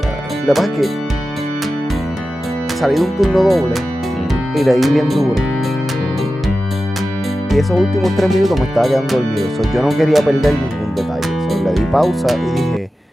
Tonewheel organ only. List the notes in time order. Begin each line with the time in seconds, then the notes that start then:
0.02 F#3 D4 A4 F#5
1.89 G3 E4 B4
4.30 G3 D#4 C5 G5
6.44 G3 D4 B4
8.57 F#3 A4 F#5
10.43 G3 E4 B4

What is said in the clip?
dale. dale. Lo que pasa es que salí de un turno doble y le di bien duro. Y esos últimos tres minutos me estaba quedando dormido. So, yo no quería perder ningún detalle. So, le di pausa y dije,